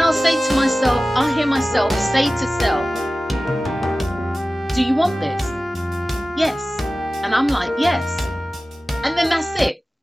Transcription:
0.00 0.81 G#1 loud
0.00 0.15 G#2 medium
0.00 0.88 G#2 medium
0.00 0.15 D#3 medium
0.00 0.15 G#3 medium
0.00 0.14 C4 medium
0.00 0.13 D#4 medium
0.00 0.15 D#4 medium
0.00 0.12 G#4 medium
0.00 0.15 G#4 medium
0.00 0.87 C5 loud
0.00 0.88 D#5 medium
0.13 0.47 G#3 soft
0.13 0.58 C4 medium
0.13 0.48 C4 soft
0.13 0.50 D#4 medium
0.13 0.59 D#4 medium
0.13 0.49 G#4 medium
0.13 0.59 G#4 medium
0.13 0.59 C5 medium
0.13 closed hi-hat medium
0.48 0.84 G#3 medium
0.48 0.85 C4 medium
0.48 0.85 D#4 medium
0.48 0.83 G#4 medium
0.48 kick medium
0.48 snare loud
0.48 clap medium
0.48 closed hi-hat medium
0.66 0.84 C4 medium
0.66 0.84 D#4 medium
0.66 0.85 G#4 medium
0.66 0.84 A#4 medium
0.83 1.86 A#1 medium
0.83 1.86 A#2 medium
0.83 1.57 A#3 medium
0.83 1.57 C#4 medium
0.83 1.19 C#4 soft
0.83 1.19 F4 medium
0.83 1.58 F4 medium
0.83 1.21 G#4 medium
0.83 1.19 A#4 medium
0.83 1.58 A#4 medium
0.83 kick loud
0.83 closed hi-hat medium
0.83 floor tom medium
1.19 1.55 A#2 medium
1.19 1.55 F3 medium
1.19 1.55 C#4 medium
1.19 1.54 F4 medium
1.19 1.57 A#4 medium
1.19 1.53 A#4 medium
1.19 closed hi-hat medium
1.54 1.89 C#4 soft
1.54 1.90 F4 soft
1.54 1.90 G#4 medium
1.54 1.90 A#4 medium
1.54 closed hi-hat medium
1.54 floor tom medium
1.71 2.58 A#3 medium
1.71 2.60 C#4 medium
1.71 2.59 F4 medium
1.71 2.60 A#4 medium
1.89 2.56 A#1 medium
1.89 2.25 F3 medium
1.89 2.25 C#4 medium
1.89 2.24 F4 medium
1.89 2.26 G4 medium
1.89 2.22 A#4 medium
1.89 kick medium
1.89 snare medium
1.89 clap medium
1.89 closed hi-hat medium
2.24 2.60 C#4 soft
2.24 3.30 F4 medium
2.24 2.60 F4 soft
2.24 2.59 A#4 medium
2.24 closed hi-hat medium
2.24 floor tom medium
2.59 3.26 D#2 loud
2.59 2.95 D#3 medium
2.59 3.61 D#3 medium
2.59 2.95 G3 medium
2.59 2.89 A#3 medium
2.59 2.95 A#3 medium
2.59 2.89 D#4 medium
2.59 2.94 D#4 medium
2.59 2.89 F4 medium
2.59 2.93 F4 medium
2.59 2.90 G4 medium
2.59 kick loud
2.59 closed hi-hat medium
2.94 3.38 A#3 medium
2.94 3.29 A#3 soft
2.94 3.38 D#4 medium
2.94 3.30 D#4 soft
2.94 3.29 F4 medium
2.94 3.39 F4 medium
2.94 3.39 G4 medium
2.94 closed hi-hat medium
3.29 3.65 G3 medium
3.29 3.65 A#3 medium
3.29 3.65 D#4 medium
3.29 3.63 F4 medium
3.29 3.68 A#4 medium
3.29 kick loud
3.29 high tom medium
3.45 3.75 A#3 medium
3.45 3.76 D#4 medium
3.45 3.76 F4 medium
3.45 3.76 A#4 medium
3.45 mid tom medium
3.64 3.97 D#2 medium
3.64 4.01 A#3 soft
3.64 4.00 D#4 soft
3.64 4.00 F4 medium
3.64 4.03 G4 medium
3.64 mid tom medium
3.81 3.96 A#3 medium
3.81 3.96 D#4 medium
3.81 3.97 F4 medium
3.81 3.97 G4 medium
3.81 floor tom medium
3.99 5.01 F2 medium
3.99 4.14 G3 medium
3.99 4.15 C4 medium
3.99 4.15 F4 medium
3.99 4.38 F4 medium
3.99 4.15 G4 medium
3.99 kick medium
3.99 closed hi-hat medium
4.17 4.90 G3 medium
4.17 4.90 C4 soft
4.17 4.91 F4 soft
4.17 4.91 G4 medium
4.35 5.05 G4 medium
4.35 closed hi-hat medium
4.70 kick medium
4.70 closed hi-hat medium
5.04 5.70 G2 medium
5.04 6.21 G3 medium
5.04 6.21 C4 medium
5.04 6.21 F4 medium
5.04 5.43 G4 medium
5.04 6.22 G4 medium
5.04 closed hi-hat medium
5.39 5.76 F4 medium
5.39 kick medium
5.39 closed hi-hat medium
5.74 6.07 F2 medium
5.74 6.47 F4 medium
5.74 closed hi-hat medium
5.92 closed hi-hat soft
6.09 6.42 D#2 medium
6.09 kick medium
6.09 closed hi-hat medium
6.44 6.77 C#2 medium
6.44 6.81 G#4 medium
6.44 closed hi-hat medium
6.78 7.80 D#2 medium
6.78 7.80 D#3 medium
6.78 7.51 A#3 medium
6.78 7.52 D#4 medium
6.78 7.52 F4 soft
6.78 7.50 G4 medium
6.78 7.53 G4 medium
6.78 kick medium
6.78 closed hi-hat medium
7.13 closed hi-hat medium
7.49 8.59 A#4 medium
7.49 kick medium
7.49 closed hi-hat medium
7.65 7.81 A#3 medium
7.65 7.81 D#4 medium
7.65 7.82 F4 medium
7.65 7.82 A#4 medium
7.83 8.50 F2 medium
7.83 9.00 A#3 medium
7.83 9.00 D#4 medium
7.83 9.00 F4 medium
7.83 9.01 A#4 medium
7.83 closed hi-hat soft
8.01 closed hi-hat soft
8.18 kick loud
8.18 closed hi-hat medium
8.53 8.87 D#2 medium
8.53 closed hi-hat medium
8.71 closed hi-hat soft
8.89 9.22 C#2 medium
8.89 9.27 A#4 medium
8.89 kick medium
8.89 closed hi-hat medium
9.24 9.57 D#2 medium
9.24 9.62 G4 medium
9.24 closed hi-hat medium
9.59 9.70 F2 medium
9.59 9.70 G3 medium
9.59 9.70 C4 medium
9.59 9.70 F4 medium
9.59 9.70 G4 medium
9.59 kick medium
9.59 closed hi-hat medium

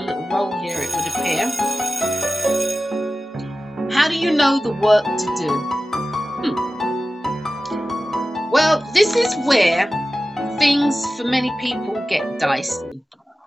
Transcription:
0.00 0.27 B3 soft
0.00 0.27 C#4 soft
0.00 0.27 G#4 soft
0.08 0.30 F#5 medium
0.30 0.70 B3 soft
0.30 0.71 C#4 soft
0.30 0.71 G#4 soft
0.30 0.52 G#5 medium
0.51 0.94 A5 medium
0.75 1.16 F2 medium
0.94 1.16 G#5 medium
1.15 1.56 B3 soft
1.15 1.56 C#4 soft
1.15 1.57 G#4 soft
1.15 1.37 F#5 medium
1.37 1.59 F5 medium
1.59 1.99 B3 soft
1.59 1.99 C#4 soft
1.59 1.99 G#4 medium
1.59 1.81 G#5 loud
1.79 2.02 F#5 medium
2.01 2.44 F#2 medium
2.01 2.23 E5 medium
2.23 2.45 D5 medium
2.44 2.86 A3 soft
2.44 2.86 C#4 soft
2.44 2.86 F#4 medium
2.44 3.97 C#5 medium
2.91 3.30 A3 soft
2.91 3.30 C#4 soft
2.91 3.30 F#4 medium
3.34 3.75 C#2 medium
3.77 4.17 A3 soft
3.77 4.17 C#4 soft
3.77 4.17 F#4 medium
4.21 4.60 A3 soft
4.21 4.60 C#4 soft
4.21 4.60 F#4 soft
4.41 4.84 A5 medium
4.64 5.05 D2 medium
4.83 5.05 G#5 medium
5.05 5.46 F#3 soft
5.05 5.46 B3 soft
5.05 5.46 F#4 medium
5.05 5.27 A5 medium
5.27 5.49 B5 loud
5.49 5.89 F#3 soft
5.49 5.89 B3 soft
5.49 5.89 F#4 soft
5.49 5.71 C#6 loud
5.71 5.93 B5 medium
5.93 6.36 D2 medium
5.93 6.15 D6 loud
6.13 6.59 C#6 loud
6.38 6.79 F#3 soft
6.38 6.79 B3 soft
6.38 6.79 F#4 soft
6.57 6.81 B5 loud
6.80 7.22 F#3 soft
6.80 7.22 B3 soft
6.80 7.23 F#4 soft
6.80 7.25 A5 loud
7.24 7.68 D2 medium
7.24 7.47 B5 loud
7.45 7.91 D6 medium
7.70 8.11 G#3 soft
7.70 8.11 B3 soft
7.70 8.11 E4 soft
7.90 8.13 C#6 loud
8.13 8.55 G#3 soft
8.13 8.55 B3 soft
8.13 8.55 E4 soft
8.13 8.36 B5 medium
8.35 8.58 A5 medium
8.58 9.03 D2 medium
8.58 9.26 G#5 medium
9.04 9.46 G#3 soft
9.04 9.46 B3 soft
9.04 9.46 E4 soft
9.25 9.71 F#5 medium
9.49 9.89 G#3 soft
9.49 9.90 B3 soft
9.49 9.90 E4 soft
9.71 9.93 E5 medium
9.92 10.35 C#2 medium
9.92 10.14 A5 medium
10.13 10.36 G#5 medium
10.37 10.79 A3 soft
10.37 10.80 C#4 soft
10.37 10.80 E4 soft
10.37 10.60 F#5 medium
10.58 10.82 G#5 medium
10.82 11.23 A3 soft
10.82 11.23 C#4 soft
10.82 11.24 E4 soft
10.82 11.05 A5 medium
11.04 11.48 B5 medium
11.28 11.71 D2 soft
11.48 11.71 A5 medium
11.71 12.16 A3 soft
11.71 12.16 B3 soft
11.71 12.17 F#4 soft
11.71 11.95 F#5 medium
11.95 12.19 E5 medium
12.19 12.64 A3 soft
12.19 12.65 B3 soft
12.19 12.65 F#4 soft
12.19 12.44 D5 medium
12.44 12.68 C#5 medium
12.69 12.92 E2 soft
12.69 12.92 B4 medium

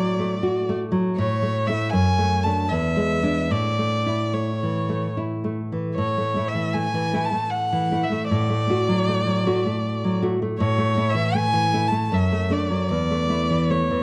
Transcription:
0.00 1.13 A2 soft
0.00 0.34 F#3 soft
0.00 0.75 D5 medium
0.19 0.58 A3 soft
0.43 0.82 F#4 soft
0.69 1.08 A3 soft
0.92 1.17 F#3 soft
1.17 1.90 A2 medium
1.17 1.69 C#5 medium
1.42 1.68 A3 soft
1.67 1.91 A3 soft
1.67 1.91 E4 soft
1.67 1.91 E5 medium
1.92 2.68 F#2 medium
1.92 2.45 G#5 medium
2.18 2.44 A3 soft
2.44 2.68 A3 soft
2.44 2.69 D4 soft
2.44 2.71 A5 medium
2.69 3.49 E2 soft
2.69 3.53 E5 medium
2.97 3.22 G#3 soft
3.23 3.47 G#3 soft
3.23 3.47 D4 soft
3.51 5.94 A2 soft
3.51 4.35 D5 medium
3.79 4.22 A3 soft
4.06 4.51 E4 soft
4.33 4.78 A3 soft
4.33 5.17 C#5 soft
4.63 5.07 E3 soft
4.89 5.33 A3 soft
5.17 5.60 E4 soft
5.44 5.87 A3 soft
5.72 5.98 E3 soft
5.96 8.27 A2 soft
5.96 6.49 C#5 medium
6.18 6.35 A3 soft
6.36 6.54 A3 soft
6.36 6.54 E4 soft
6.48 6.75 E5 soft
6.55 6.86 E3 soft
6.74 7.06 A3 soft
6.74 7.26 G#5 medium
6.94 7.25 E3 soft
7.13 7.31 A3 soft
7.13 7.31 E4 soft
7.25 7.52 A5 medium
7.33 7.91 A3 soft
7.50 8.05 F#5 medium
7.72 8.04 E3 soft
7.92 8.09 A3 soft
7.92 8.10 E4 soft
8.04 8.29 E5 soft
8.11 8.31 A3 soft
8.30 10.56 A2 soft
8.30 10.18 D5 medium
8.50 8.68 A3 soft
8.69 8.87 A3 soft
8.69 8.88 F#4 soft
8.89 9.20 F#3 soft
9.08 9.40 A3 soft
9.26 9.58 F#3 soft
9.46 9.64 A3 soft
9.46 9.64 F#4 soft
9.66 10.22 A3 soft
10.04 10.34 F#3 soft
10.22 10.40 A3 soft
10.22 10.39 F#4 soft
10.42 10.60 A3 soft
10.59 12.08 A2 medium
10.59 11.11 C#5 medium
10.78 10.96 A3 soft
10.97 11.14 A3 soft
10.97 11.14 E4 soft
11.10 11.37 E5 medium
11.15 11.46 E3 soft
11.35 11.65 A3 soft
11.35 11.89 G#5 medium
11.53 11.84 E3 soft
11.73 11.91 A3 soft
11.73 11.91 E4 soft
11.88 12.15 A5 medium
11.92 12.11 A3 soft
12.12 12.88 F#2 medium
12.12 12.54 E5 medium
12.32 12.49 A3 soft
12.50 12.68 A3 soft
12.50 12.68 D4 soft
12.50 12.90 D5 medium
12.70 12.90 F#3 soft
12.91 14.02 E2 soft
12.91 13.72 D5 medium
13.11 13.28 A3 soft
13.29 13.47 A3 soft
13.29 13.48 E4 soft
13.51 13.82 E3 soft
13.70 14.01 A3 soft
13.70 14.02 C#5 soft
13.91 14.02 E3 soft

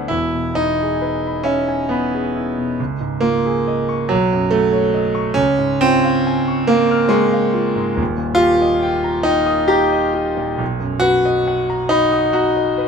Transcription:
0.00 0.11 D2 medium
0.00 0.12 A2 soft
0.00 0.12 B3 medium
0.00 0.12 D4 medium
0.00 0.08 E4 soft
0.00 0.11 A4 soft
0.00 0.12 C5 soft
0.00 0.12 F#5 soft
0.08 2.76 E1 soft
0.08 2.76 E2 soft
0.08 0.55 E4 medium
0.34 0.70 B2 soft
0.55 1.46 D#4 loud
0.55 0.93 E4 soft
0.83 1.17 G#4 soft
1.02 1.37 B4 soft
1.27 1.61 B5 soft
1.43 1.89 C#4 loud
1.43 1.81 E5 medium
1.68 2.04 G#5 soft
1.89 2.78 B3 medium
1.89 2.26 B5 soft
2.14 2.49 G#4 soft
2.35 2.71 E4 soft
2.58 2.79 B2 soft
2.80 4.08 C#2 medium
3.00 3.37 G#2 soft
3.20 4.10 A#3 loud
3.20 3.58 F4 soft
3.46 3.81 G#4 medium
3.68 4.02 D#5 medium
3.89 4.11 C#6 medium
4.09 5.35 B1 medium
4.09 4.52 F#3 loud
4.33 4.67 F#2 medium
4.51 5.38 A3 loud
4.51 4.87 F#4 soft
4.72 5.08 C#5 medium
4.94 5.29 D#5 soft
5.15 5.38 C#6 medium
5.34 7.95 C#2 medium
5.34 5.81 C#4 loud
5.59 5.95 G#2 soft
5.81 6.70 C4 loud
5.81 6.18 F4 medium
6.04 6.40 F5 medium
6.27 6.62 G#5 medium
6.48 6.84 C#6 medium
6.67 7.13 A#3 loud
6.67 7.05 F5 medium
6.91 7.26 F6 medium
7.09 7.97 G#3 loud
7.09 7.47 C#6 medium
7.32 7.68 F5 medium
7.53 7.90 F4 medium
7.75 7.99 G#2 soft
7.96 10.55 D#1 medium
7.96 10.55 D#2 medium
8.18 8.55 A#2 soft
8.35 9.26 F4 loud
8.35 8.75 G4 medium
8.62 8.98 D#5 medium
8.83 9.20 G5 medium
9.04 9.41 A#5 medium
9.23 9.70 D#4 loud
9.23 9.63 G5 medium
9.46 9.84 D#6 medium
9.68 10.13 G4 loud
9.68 10.06 A#5 medium
9.92 10.29 D#5 medium
10.14 10.51 G4 medium
10.37 10.60 A#2 soft
10.58 12.88 B1 medium
10.80 11.16 F#2 soft
11.00 11.89 F#4 loud
11.00 11.38 B4 medium
11.25 11.60 D#5 medium
11.48 11.83 F#5 medium
11.70 12.05 A#5 medium
11.89 12.34 D#4 loud
11.89 12.26 B5 medium
12.12 12.48 D#6 medium
12.33 12.88 F#4 medium
12.33 12.70 A#5 medium
12.57 12.88 D#5 soft
12.78 12.88 B4 medium

